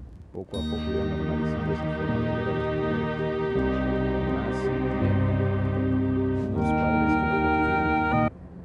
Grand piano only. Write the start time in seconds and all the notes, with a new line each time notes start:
0.55 D#2
0.94 G4
1.31 A#3
1.70 G4
2.08 A#2
2.46 G4
2.83 A#3
3.19 G4
3.55 C2
3.91 G4
4.27 C4
4.64 G4
5.01 G2
5.39 G4
5.76 C4
6.16 G4
6.56 D#2
6.82 A#3
7.08 D#4
7.32 G4
7.59 D#4
7.86 A#3
8.13 A#2